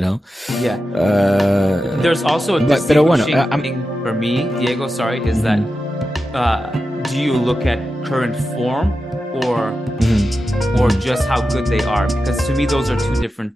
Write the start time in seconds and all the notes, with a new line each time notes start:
0.48 C3 F3 A#3 C4 F4 A#4 D5
0.54 D5
1.40 cross-stick
1.98 C3 A#3 F4 D5
2.29 cross-stick
2.57 C3 A#3 F4 D5
2.86 C3 A#3 C5
2.90 F4 D5
4.36 C3 A#3 F4 D5
4.50 C3 A#3 F4
4.55 D5
4.67 cross-stick
5.24 D3 C4 D4 F4 E5, kick
5.29 E5
6.01 high conga
6.15 kick, cross-stick
6.45 kick
6.73 D3 C4 F4 E5, high conga
7.05 cross-stick
7.33 D3 C4 F4 E5
7.49 high conga
7.60 D3 C4 F4, kick
7.66 E5
8.39 high conga
8.83 kick
9.12 high conga
9.42 cross-stick
9.56 D3 C4 F4 F5
9.87 high conga
9.98 C2 C3 D3 A#3 F4, kick, crash, shaker
10.04 D5
10.18 shaker
10.32 shaker
10.46 G1, shaker
10.53 C5
10.60 A#4, shaker
10.76 C2, shaker
10.90 kick, cross-stick, shaker
11.06 shaker
11.13 D#5
11.20 C2 D5, kick, shaker
11.36 shaker
11.48 C3 A#3 F4 D5, shaker
11.65 C2, shaker
11.79 D5, cross-stick, shaker
11.95 C2, shaker
12.07 C3 A#3 F4 D5, shaker
12.25 shaker
12.37 C2 C3 A#3 F4 C5, kick, shaker
12.42 D5
12.55 shaker
12.68 A4, shaker
12.84 G1, shaker
12.97 A#4, shaker
13.14 C2, shaker